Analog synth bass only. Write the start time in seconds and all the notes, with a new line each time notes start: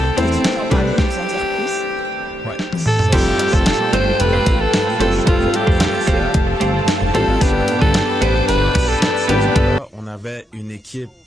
Already playing: C2
0.17 E2
0.71 C2
3.13 F1
3.53 F1
3.93 G1
4.20 F1
4.47 A1
5.00 F#1
5.27 F1
5.67 F1
6.07 E1
6.34 F1
6.61 G1
7.01 F1
7.14 A1
7.27 G#1
7.41 G1
7.81 G1
8.21 A1
8.49 G1
8.75 B1
9.29 G#1
9.56 G1